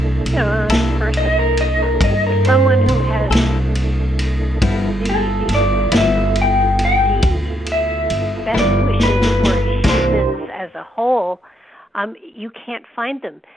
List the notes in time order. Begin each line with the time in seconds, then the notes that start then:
Already playing: C2 A#3 D4 E4 A4
0.25 C2, ride
0.69 C2 C3 A#3 E4 A4, snare, ride
1.14 D#5, ride
1.39 A#4
1.57 D#5, ride
1.82 A#4
2.00 G2 D#5, kick, ride
2.27 A#4
2.45 C5, ride
2.86 C2, ride
3.30 C2 C3 A#3 E4 A4, ride
3.35 snare
3.75 ride
4.19 ride
4.61 G1 G2 F3 B3 E4 F4 A4, kick, ride
5.05 ride
5.09 A4
5.48 G1, snare, ride
5.55 D5
5.92 G1 G2 F3 B3 E4, snare, ride
5.97 E5
6.36 ride
6.42 G5
6.79 ride
6.85 G5
7.22 D2, kick, ride
7.66 ride
7.72 E5
8.10 G1, ride
8.54 G1 G2 F3 B3 E4, snare
8.59 D5
9.00 B4, snare
9.22 snare
9.43 snare
9.84 C2 C3 E3 A#3 D4 E4 G4 A#4, kick, snare, china
9.89 C5